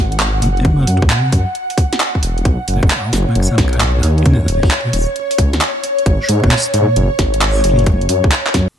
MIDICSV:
0, 0, Header, 1, 4, 480
1, 0, Start_track
1, 0, Tempo, 451128
1, 689, Time_signature, 4, 2, 24, 8
1, 9238, End_track
2, 0, Start_track
2, 0, Title_t, "Ambient pad"
2, 0, Program_c, 0, 92
2, 0, Note_on_c, 0, 78, 89
2, 2610, Note_on_c, 0, 73, 89
2, 2622, Note_off_c, 0, 78, 0
2, 9238, Note_off_c, 0, 73, 0
2, 9238, End_track
3, 0, Start_track
3, 0, Title_t, "Detuned saw bass"
3, 0, Program_c, 1, 39
3, 0, Note_on_c, 1, 32, 89
3, 428, Note_off_c, 1, 32, 0
3, 449, Note_on_c, 1, 30, 90
3, 908, Note_off_c, 1, 30, 0
3, 929, Note_on_c, 1, 42, 98
3, 1062, Note_off_c, 1, 42, 0
3, 1089, Note_on_c, 1, 37, 92
3, 1156, Note_off_c, 1, 37, 0
3, 1409, Note_on_c, 1, 42, 92
3, 1542, Note_off_c, 1, 42, 0
3, 2369, Note_on_c, 1, 28, 84
3, 2583, Note_off_c, 1, 28, 0
3, 2610, Note_on_c, 1, 35, 97
3, 2743, Note_off_c, 1, 35, 0
3, 2849, Note_on_c, 1, 30, 91
3, 2982, Note_off_c, 1, 30, 0
3, 3009, Note_on_c, 1, 30, 93
3, 3076, Note_off_c, 1, 30, 0
3, 3328, Note_on_c, 1, 30, 96
3, 3462, Note_off_c, 1, 30, 0
3, 3568, Note_on_c, 1, 30, 91
3, 3702, Note_off_c, 1, 30, 0
3, 3809, Note_on_c, 1, 35, 89
3, 4268, Note_off_c, 1, 35, 0
3, 4289, Note_on_c, 1, 39, 92
3, 4748, Note_off_c, 1, 39, 0
3, 4768, Note_on_c, 1, 27, 95
3, 4902, Note_off_c, 1, 27, 0
3, 4928, Note_on_c, 1, 34, 95
3, 4996, Note_off_c, 1, 34, 0
3, 5247, Note_on_c, 1, 27, 94
3, 5381, Note_off_c, 1, 27, 0
3, 5728, Note_on_c, 1, 37, 103
3, 5887, Note_on_c, 1, 39, 94
3, 5903, Note_off_c, 1, 37, 0
3, 5955, Note_off_c, 1, 39, 0
3, 6448, Note_on_c, 1, 32, 96
3, 6582, Note_off_c, 1, 32, 0
3, 6689, Note_on_c, 1, 44, 100
3, 6822, Note_off_c, 1, 44, 0
3, 6848, Note_on_c, 1, 27, 93
3, 6916, Note_off_c, 1, 27, 0
3, 7169, Note_on_c, 1, 44, 93
3, 7302, Note_off_c, 1, 44, 0
3, 7408, Note_on_c, 1, 30, 93
3, 7542, Note_off_c, 1, 30, 0
3, 7648, Note_on_c, 1, 32, 85
3, 8108, Note_off_c, 1, 32, 0
3, 8129, Note_on_c, 1, 30, 94
3, 8588, Note_off_c, 1, 30, 0
3, 8609, Note_on_c, 1, 42, 97
3, 8742, Note_off_c, 1, 42, 0
3, 8768, Note_on_c, 1, 37, 95
3, 8836, Note_off_c, 1, 37, 0
3, 9089, Note_on_c, 1, 42, 99
3, 9222, Note_off_c, 1, 42, 0
3, 9238, End_track
4, 0, Start_track
4, 0, Title_t, "Drums"
4, 128, Note_on_c, 9, 42, 61
4, 209, Note_off_c, 9, 42, 0
4, 209, Note_on_c, 9, 39, 125
4, 209, Note_on_c, 9, 42, 60
4, 315, Note_off_c, 9, 39, 0
4, 315, Note_off_c, 9, 42, 0
4, 448, Note_on_c, 9, 46, 106
4, 555, Note_off_c, 9, 46, 0
4, 609, Note_on_c, 9, 42, 35
4, 690, Note_off_c, 9, 42, 0
4, 690, Note_on_c, 9, 36, 121
4, 690, Note_on_c, 9, 42, 59
4, 796, Note_off_c, 9, 36, 0
4, 796, Note_off_c, 9, 42, 0
4, 930, Note_on_c, 9, 46, 103
4, 1036, Note_off_c, 9, 46, 0
4, 1089, Note_on_c, 9, 36, 111
4, 1169, Note_on_c, 9, 39, 127
4, 1169, Note_on_c, 9, 42, 61
4, 1195, Note_off_c, 9, 36, 0
4, 1276, Note_off_c, 9, 39, 0
4, 1276, Note_off_c, 9, 42, 0
4, 1409, Note_on_c, 9, 36, 66
4, 1409, Note_on_c, 9, 46, 106
4, 1516, Note_off_c, 9, 36, 0
4, 1516, Note_off_c, 9, 46, 0
4, 1650, Note_on_c, 9, 42, 60
4, 1756, Note_off_c, 9, 42, 0
4, 1810, Note_on_c, 9, 46, 57
4, 1889, Note_on_c, 9, 36, 115
4, 1890, Note_off_c, 9, 46, 0
4, 1890, Note_on_c, 9, 46, 98
4, 1996, Note_off_c, 9, 36, 0
4, 1996, Note_off_c, 9, 46, 0
4, 2049, Note_on_c, 9, 38, 54
4, 2049, Note_on_c, 9, 42, 61
4, 2130, Note_off_c, 9, 42, 0
4, 2130, Note_on_c, 9, 39, 125
4, 2130, Note_on_c, 9, 42, 65
4, 2156, Note_off_c, 9, 38, 0
4, 2236, Note_off_c, 9, 39, 0
4, 2236, Note_off_c, 9, 42, 0
4, 2288, Note_on_c, 9, 36, 61
4, 2370, Note_on_c, 9, 46, 102
4, 2395, Note_off_c, 9, 36, 0
4, 2476, Note_off_c, 9, 46, 0
4, 2529, Note_on_c, 9, 42, 36
4, 2609, Note_off_c, 9, 42, 0
4, 2609, Note_on_c, 9, 36, 117
4, 2609, Note_on_c, 9, 42, 67
4, 2716, Note_off_c, 9, 36, 0
4, 2716, Note_off_c, 9, 42, 0
4, 2849, Note_on_c, 9, 46, 100
4, 2955, Note_off_c, 9, 46, 0
4, 3008, Note_on_c, 9, 36, 108
4, 3089, Note_on_c, 9, 39, 111
4, 3089, Note_on_c, 9, 42, 67
4, 3115, Note_off_c, 9, 36, 0
4, 3195, Note_off_c, 9, 39, 0
4, 3195, Note_off_c, 9, 42, 0
4, 3329, Note_on_c, 9, 38, 53
4, 3329, Note_on_c, 9, 46, 104
4, 3435, Note_off_c, 9, 38, 0
4, 3435, Note_off_c, 9, 46, 0
4, 3569, Note_on_c, 9, 42, 63
4, 3675, Note_off_c, 9, 42, 0
4, 3809, Note_on_c, 9, 36, 105
4, 3809, Note_on_c, 9, 38, 63
4, 3809, Note_on_c, 9, 46, 102
4, 3915, Note_off_c, 9, 36, 0
4, 3916, Note_off_c, 9, 38, 0
4, 3916, Note_off_c, 9, 46, 0
4, 3968, Note_on_c, 9, 42, 63
4, 4048, Note_off_c, 9, 42, 0
4, 4048, Note_on_c, 9, 39, 122
4, 4048, Note_on_c, 9, 42, 66
4, 4154, Note_off_c, 9, 39, 0
4, 4154, Note_off_c, 9, 42, 0
4, 4289, Note_on_c, 9, 46, 97
4, 4395, Note_off_c, 9, 46, 0
4, 4447, Note_on_c, 9, 42, 37
4, 4528, Note_off_c, 9, 42, 0
4, 4528, Note_on_c, 9, 42, 61
4, 4529, Note_on_c, 9, 36, 109
4, 4635, Note_off_c, 9, 36, 0
4, 4635, Note_off_c, 9, 42, 0
4, 4769, Note_on_c, 9, 46, 101
4, 4875, Note_off_c, 9, 46, 0
4, 4928, Note_on_c, 9, 36, 107
4, 5009, Note_on_c, 9, 39, 112
4, 5009, Note_on_c, 9, 42, 68
4, 5034, Note_off_c, 9, 36, 0
4, 5115, Note_off_c, 9, 39, 0
4, 5115, Note_off_c, 9, 42, 0
4, 5248, Note_on_c, 9, 46, 104
4, 5355, Note_off_c, 9, 46, 0
4, 5488, Note_on_c, 9, 42, 64
4, 5595, Note_off_c, 9, 42, 0
4, 5648, Note_on_c, 9, 46, 59
4, 5729, Note_off_c, 9, 46, 0
4, 5729, Note_on_c, 9, 36, 107
4, 5729, Note_on_c, 9, 46, 103
4, 5835, Note_off_c, 9, 36, 0
4, 5836, Note_off_c, 9, 46, 0
4, 5888, Note_on_c, 9, 38, 52
4, 5888, Note_on_c, 9, 42, 71
4, 5969, Note_off_c, 9, 42, 0
4, 5969, Note_on_c, 9, 39, 115
4, 5969, Note_on_c, 9, 42, 67
4, 5995, Note_off_c, 9, 38, 0
4, 6076, Note_off_c, 9, 39, 0
4, 6076, Note_off_c, 9, 42, 0
4, 6209, Note_on_c, 9, 46, 106
4, 6315, Note_off_c, 9, 46, 0
4, 6368, Note_on_c, 9, 42, 38
4, 6449, Note_off_c, 9, 42, 0
4, 6449, Note_on_c, 9, 36, 112
4, 6449, Note_on_c, 9, 42, 70
4, 6555, Note_off_c, 9, 36, 0
4, 6555, Note_off_c, 9, 42, 0
4, 6688, Note_on_c, 9, 46, 113
4, 6795, Note_off_c, 9, 46, 0
4, 6848, Note_on_c, 9, 36, 104
4, 6928, Note_on_c, 9, 39, 112
4, 6928, Note_on_c, 9, 42, 68
4, 6954, Note_off_c, 9, 36, 0
4, 7035, Note_off_c, 9, 39, 0
4, 7035, Note_off_c, 9, 42, 0
4, 7168, Note_on_c, 9, 46, 111
4, 7275, Note_off_c, 9, 46, 0
4, 7408, Note_on_c, 9, 42, 67
4, 7515, Note_off_c, 9, 42, 0
4, 7648, Note_on_c, 9, 38, 63
4, 7648, Note_on_c, 9, 46, 103
4, 7649, Note_on_c, 9, 36, 102
4, 7755, Note_off_c, 9, 36, 0
4, 7755, Note_off_c, 9, 38, 0
4, 7755, Note_off_c, 9, 46, 0
4, 7808, Note_on_c, 9, 42, 65
4, 7889, Note_off_c, 9, 42, 0
4, 7889, Note_on_c, 9, 39, 112
4, 7889, Note_on_c, 9, 42, 69
4, 7995, Note_off_c, 9, 39, 0
4, 7995, Note_off_c, 9, 42, 0
4, 8128, Note_on_c, 9, 46, 108
4, 8235, Note_off_c, 9, 46, 0
4, 8287, Note_on_c, 9, 42, 39
4, 8367, Note_off_c, 9, 42, 0
4, 8367, Note_on_c, 9, 42, 66
4, 8369, Note_on_c, 9, 36, 114
4, 8474, Note_off_c, 9, 42, 0
4, 8475, Note_off_c, 9, 36, 0
4, 8527, Note_on_c, 9, 42, 35
4, 8608, Note_on_c, 9, 46, 112
4, 8634, Note_off_c, 9, 42, 0
4, 8714, Note_off_c, 9, 46, 0
4, 8768, Note_on_c, 9, 36, 108
4, 8848, Note_on_c, 9, 39, 112
4, 8848, Note_on_c, 9, 42, 66
4, 8875, Note_off_c, 9, 36, 0
4, 8954, Note_off_c, 9, 39, 0
4, 8954, Note_off_c, 9, 42, 0
4, 9007, Note_on_c, 9, 39, 61
4, 9088, Note_on_c, 9, 38, 57
4, 9088, Note_on_c, 9, 46, 107
4, 9089, Note_on_c, 9, 36, 59
4, 9113, Note_off_c, 9, 39, 0
4, 9194, Note_off_c, 9, 38, 0
4, 9194, Note_off_c, 9, 46, 0
4, 9196, Note_off_c, 9, 36, 0
4, 9238, End_track
0, 0, End_of_file